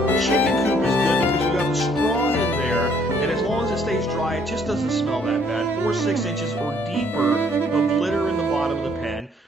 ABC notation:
X:1
M:3/4
L:1/16
Q:1/4=158
K:Am
V:1 name="Violin"
e2 g2 a2 g2 a4 | f2 g2 a2 g2 a2 f2 | d2 e2 f2 e2 d2 c2 | c4 B6 z2 |
z4 A4 c4 | d4 e4 d4 | e8 B4 | c8- c2 z2 |]
V:2 name="Cello"
A4 E4 G4 | F8 D4 | B8 A4 | ^G4 A2 G2 G2 B2 |
C2 D2 E2 D2 E4 | F2 D2 A,6 z2 | B,2 D2 E2 D E D2 D2 | E8- E2 z2 |]
V:3 name="Grand piano"
[C,,C,]2 [EAc]2 [C,,C,]2 [EAc]2 [C,,C,]2 [EAc]2 | [D,,D,]2 [B,AB]2 [D,,D,]2 [B,AB]2 [D,,D,]2 [B,AB]2 | [E,,,E,,]2 [B,^GB]2 [E,,,E,,]2 [B,GB]2 [C,,C,]2 [A,Ee]2 | [E,,,E,,]2 [^G,Ee]2 [E,,,E,,]2 [G,Ee]2 [E,,,E,,]2 [G,Ee]2 |
A,,2 C2 e2 c2 e2 E2 | A,,2 B,2 d2 B2 f2 d2 | ^G,,2 B,2 d2 B2 e2 d2 | E,,2 A,2 c2 A2 E,,2 [EB]2 |]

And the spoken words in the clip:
Chicken coop is good because you have the straw in there, and as long as it stays dry, it just doesn't smell that bad. Four, six inches or deeper of litter in the bottom of the pen